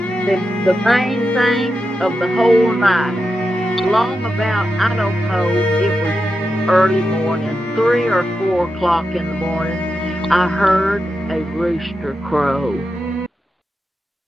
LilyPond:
<<
  \new Staff \with { instrumentName = "Cello" } { \time 12/8 \key ees \minor \tempo 4. = 55 ges'8 aes'4 bes'4 aes'8 fis'4 f'8 fis'4. | ees'8 f'4 bes'4 aes'8 g'4. f'4. | ees'1~ ees'8 r4. | }
  \new Staff \with { instrumentName = "Cello" } { \time 12/8 \key ees \minor ges4. des'4. b4. ees'8 f'8 ees'8~ | ees'1~ ees'8 d'4. | ges1~ ges8 bes4 ces'8 | }
  \new Staff \with { instrumentName = "Cello" } { \clef bass \time 12/8 \key ees \minor aes2. fis2. | f2. ees8 d8 c8 d8 ees8 f8 | ges4. f8 ges4 bes4 aes8 ges4 f8 | }
  \new Staff \with { instrumentName = "Cello" } { \clef bass \time 12/8 \key ees \minor bes,2. b,4. bes,4. | aes,2. a,4. bes,4. | ees,1~ ees,4. r8 | }
>>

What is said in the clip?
the the main thing of the whole night long about I don't know, it was early morning, three or four o'clock in the morning, I heard a rooster crow.